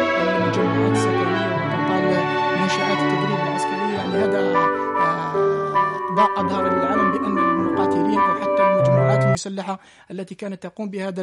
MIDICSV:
0, 0, Header, 1, 10, 480
1, 0, Start_track
1, 0, Key_signature, 2, "major"
1, 0, Tempo, 373599
1, 709, Time_signature, 3, 2, 24, 8
1, 1191, Tempo, 397351
1, 2631, Tempo, 402414
1, 5033, Key_signature, 1, "major"
1, 11257, End_track
2, 0, Start_track
2, 0, Title_t, "Flute section"
2, 0, Program_c, 0, 73
2, 5519, Note_on_c, 0, 83, 40
2, 5608, Note_off_c, 0, 83, 0
2, 5987, Note_on_c, 0, 83, 40
2, 6075, Note_off_c, 0, 83, 0
2, 6952, Note_on_c, 0, 83, 39
2, 7043, Note_off_c, 0, 83, 0
2, 7457, Note_on_c, 0, 83, 35
2, 7542, Note_off_c, 0, 83, 0
2, 8384, Note_on_c, 0, 84, 41
2, 8474, Note_off_c, 0, 84, 0
2, 8869, Note_on_c, 0, 84, 41
2, 8956, Note_off_c, 0, 84, 0
2, 9827, Note_on_c, 0, 83, 44
2, 9919, Note_off_c, 0, 83, 0
2, 10333, Note_on_c, 0, 83, 42
2, 10417, Note_off_c, 0, 83, 0
2, 11257, End_track
3, 0, Start_track
3, 0, Title_t, "Violin section"
3, 0, Program_c, 1, 48
3, 238, Note_on_c, 1, 76, 41
3, 341, Note_off_c, 1, 76, 0
3, 1213, Note_on_c, 1, 79, 33
3, 1310, Note_off_c, 1, 79, 0
3, 1693, Note_on_c, 1, 79, 33
3, 1790, Note_off_c, 1, 79, 0
3, 2637, Note_on_c, 1, 81, 38
3, 3317, Note_off_c, 1, 81, 0
3, 3355, Note_on_c, 1, 85, 41
3, 3582, Note_on_c, 1, 83, 34
3, 3586, Note_off_c, 1, 85, 0
3, 4055, Note_on_c, 1, 81, 33
3, 4060, Note_off_c, 1, 83, 0
3, 4791, Note_on_c, 1, 79, 33
3, 4797, Note_off_c, 1, 81, 0
3, 5028, Note_off_c, 1, 79, 0
3, 11257, End_track
4, 0, Start_track
4, 0, Title_t, "Oboe"
4, 0, Program_c, 2, 68
4, 5517, Note_on_c, 2, 74, 38
4, 5696, Note_off_c, 2, 74, 0
4, 6016, Note_on_c, 2, 74, 38
4, 6185, Note_off_c, 2, 74, 0
4, 6957, Note_on_c, 2, 74, 38
4, 7137, Note_off_c, 2, 74, 0
4, 7461, Note_on_c, 2, 74, 35
4, 7629, Note_off_c, 2, 74, 0
4, 8382, Note_on_c, 2, 74, 40
4, 8562, Note_off_c, 2, 74, 0
4, 8886, Note_on_c, 2, 74, 38
4, 9056, Note_off_c, 2, 74, 0
4, 9838, Note_on_c, 2, 74, 40
4, 10019, Note_off_c, 2, 74, 0
4, 10338, Note_on_c, 2, 74, 41
4, 10505, Note_off_c, 2, 74, 0
4, 11257, End_track
5, 0, Start_track
5, 0, Title_t, "Violin section"
5, 0, Program_c, 3, 48
5, 0, Note_on_c, 3, 73, 70
5, 237, Note_off_c, 3, 73, 0
5, 239, Note_on_c, 3, 71, 66
5, 703, Note_on_c, 3, 69, 64
5, 710, Note_off_c, 3, 71, 0
5, 1419, Note_off_c, 3, 69, 0
5, 1437, Note_on_c, 3, 67, 55
5, 1679, Note_on_c, 3, 64, 47
5, 1680, Note_off_c, 3, 67, 0
5, 2150, Note_off_c, 3, 64, 0
5, 2161, Note_on_c, 3, 62, 49
5, 4567, Note_off_c, 3, 62, 0
5, 11257, End_track
6, 0, Start_track
6, 0, Title_t, "Clarinet"
6, 0, Program_c, 4, 71
6, 4320, Note_on_c, 4, 69, 46
6, 4988, Note_off_c, 4, 69, 0
6, 5038, Note_on_c, 4, 71, 67
6, 5765, Note_on_c, 4, 69, 58
6, 5783, Note_off_c, 4, 71, 0
6, 6481, Note_on_c, 4, 67, 60
6, 6499, Note_off_c, 4, 69, 0
6, 6947, Note_off_c, 4, 67, 0
6, 6954, Note_on_c, 4, 66, 56
6, 7443, Note_off_c, 4, 66, 0
6, 7450, Note_on_c, 4, 67, 58
6, 7910, Note_off_c, 4, 67, 0
6, 7916, Note_on_c, 4, 69, 58
6, 8380, Note_off_c, 4, 69, 0
6, 8399, Note_on_c, 4, 66, 54
6, 8879, Note_on_c, 4, 64, 58
6, 8897, Note_off_c, 4, 66, 0
6, 9347, Note_on_c, 4, 62, 60
6, 9365, Note_off_c, 4, 64, 0
6, 9830, Note_off_c, 4, 62, 0
6, 9838, Note_on_c, 4, 67, 57
6, 10098, Note_on_c, 4, 74, 64
6, 10116, Note_off_c, 4, 67, 0
6, 10798, Note_on_c, 4, 76, 73
6, 10816, Note_off_c, 4, 74, 0
6, 11257, Note_off_c, 4, 76, 0
6, 11257, End_track
7, 0, Start_track
7, 0, Title_t, "Viola section"
7, 0, Program_c, 5, 48
7, 0, Note_on_c, 5, 64, 55
7, 702, Note_on_c, 5, 61, 56
7, 704, Note_off_c, 5, 64, 0
7, 1178, Note_off_c, 5, 61, 0
7, 1189, Note_on_c, 5, 66, 51
7, 1669, Note_off_c, 5, 66, 0
7, 1678, Note_on_c, 5, 64, 40
7, 2141, Note_on_c, 5, 66, 43
7, 2149, Note_off_c, 5, 64, 0
7, 4748, Note_off_c, 5, 66, 0
7, 11257, End_track
8, 0, Start_track
8, 0, Title_t, "Harp"
8, 0, Program_c, 6, 46
8, 0, Note_on_c, 6, 43, 41
8, 0, Note_on_c, 6, 59, 38
8, 0, Note_on_c, 6, 64, 36
8, 0, Note_on_c, 6, 67, 34
8, 485, Note_on_c, 6, 45, 41
8, 543, Note_on_c, 6, 61, 32
8, 589, Note_off_c, 6, 64, 0
8, 604, Note_on_c, 6, 64, 35
8, 611, Note_off_c, 6, 43, 0
8, 642, Note_off_c, 6, 59, 0
8, 642, Note_off_c, 6, 67, 0
8, 657, Note_on_c, 6, 67, 32
8, 1930, Note_on_c, 6, 50, 29
8, 1980, Note_on_c, 6, 57, 25
8, 2037, Note_on_c, 6, 62, 25
8, 2063, Note_off_c, 6, 45, 0
8, 2089, Note_on_c, 6, 66, 26
8, 2090, Note_off_c, 6, 61, 0
8, 2119, Note_off_c, 6, 64, 0
8, 2144, Note_off_c, 6, 67, 0
8, 4816, Note_on_c, 6, 43, 34
8, 4873, Note_on_c, 6, 59, 32
8, 4905, Note_off_c, 6, 62, 0
8, 4919, Note_on_c, 6, 62, 31
8, 4943, Note_off_c, 6, 50, 0
8, 4968, Note_off_c, 6, 57, 0
8, 4976, Note_on_c, 6, 67, 29
8, 5021, Note_off_c, 6, 66, 0
8, 7706, Note_on_c, 6, 42, 36
8, 7754, Note_on_c, 6, 60, 34
8, 7795, Note_off_c, 6, 62, 0
8, 7809, Note_on_c, 6, 62, 29
8, 7829, Note_off_c, 6, 43, 0
8, 7858, Note_off_c, 6, 59, 0
8, 7865, Note_on_c, 6, 69, 32
8, 7909, Note_off_c, 6, 67, 0
8, 9148, Note_on_c, 6, 43, 39
8, 9198, Note_on_c, 6, 59, 31
8, 9237, Note_off_c, 6, 62, 0
8, 9251, Note_on_c, 6, 62, 32
8, 9266, Note_off_c, 6, 42, 0
8, 9290, Note_off_c, 6, 60, 0
8, 9310, Note_on_c, 6, 67, 31
8, 9345, Note_off_c, 6, 69, 0
8, 10578, Note_on_c, 6, 48, 40
8, 10632, Note_on_c, 6, 55, 32
8, 10685, Note_on_c, 6, 60, 34
8, 10711, Note_off_c, 6, 43, 0
8, 10727, Note_off_c, 6, 67, 0
8, 10737, Note_off_c, 6, 59, 0
8, 10741, Note_on_c, 6, 67, 33
8, 10763, Note_off_c, 6, 62, 0
8, 11257, Note_off_c, 6, 48, 0
8, 11257, Note_off_c, 6, 55, 0
8, 11257, Note_off_c, 6, 60, 0
8, 11257, Note_off_c, 6, 67, 0
8, 11257, End_track
9, 0, Start_track
9, 0, Title_t, "Bassoon"
9, 0, Program_c, 7, 70
9, 5034, Note_on_c, 7, 55, 45
9, 5432, Note_off_c, 7, 55, 0
9, 6474, Note_on_c, 7, 55, 50
9, 6866, Note_off_c, 7, 55, 0
9, 7923, Note_on_c, 7, 54, 52
9, 8311, Note_off_c, 7, 54, 0
9, 9351, Note_on_c, 7, 55, 52
9, 9748, Note_off_c, 7, 55, 0
9, 10798, Note_on_c, 7, 48, 51
9, 11188, Note_off_c, 7, 48, 0
9, 11257, End_track
10, 0, Start_track
10, 0, Title_t, "Cello section"
10, 0, Program_c, 8, 48
10, 716, Note_on_c, 8, 45, 51
10, 1110, Note_off_c, 8, 45, 0
10, 2154, Note_on_c, 8, 50, 39
10, 2550, Note_off_c, 8, 50, 0
10, 3595, Note_on_c, 8, 50, 35
10, 3983, Note_off_c, 8, 50, 0
10, 11257, End_track
0, 0, End_of_file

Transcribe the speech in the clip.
المجمعات السكنية وتطال منشآت التدريب العسكري. يعني هذا آه، أظهر للعالم بأن المقاتلين أو حتى المجموعات المسلحة التي كانت تقوم بهذا